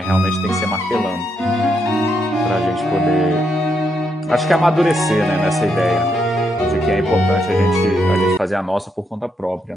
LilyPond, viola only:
\new Staff \with { instrumentName = "Viola" } { \time 3/4 \key ees \minor \tempo 4 = 130 r4 bes4 bes4 | ces'8 des'8 ees'4 d'4 | ees'4 ees'4. r8 | r4 des''4 ees''4 |
d''4 bes'4 ges'4 | bes'4 aes'4 ges'4 | }